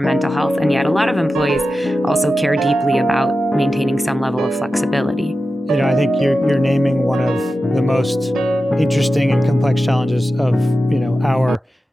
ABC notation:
X:1
M:4/4
L:1/16
Q:"Swing 16ths" 1/4=83
K:B
V:1 name="Vibraphone"
d2 c6 B3 d3 ^e2- | ^e4 z12 | d2 c6 A3 B3 c2- | c4 z12 |]
V:2 name="Nylon-string guitar"
z6 z [DAc] [DAc] z4 z [DAc] z | z8 [GB=d] z6 [GBd] | z6 z [DFc] [DFc] z4 z [DFc] z | z12 z3 [=A,DG] |]
V:3 name="Reed electric piano"
[F,B,CDA]2 z [F,B,C=D^DG]6 z [F,B,CDG]4- [F,B,CDG] z | [G,B,=D^EA]2 z [G,B,DEG]6 z [G,B,DEB]4- [G,B,DEB] z | [F,A,CDF]2 z [^E,F,A,CDG]6 z [A,,F,CD^EF]4- [A,,F,CDEF] z | [B,,F,=A,CDG]2 z [B,,F,A,CDG]6 z [B,,F,A,CDF]4- [B,,F,A,CDF] z |]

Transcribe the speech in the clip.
mental health and yet a lot of employees also care deeply about maintaining some level of flexibility you know i think you're you're naming one of the most interesting and complex challenges of you know our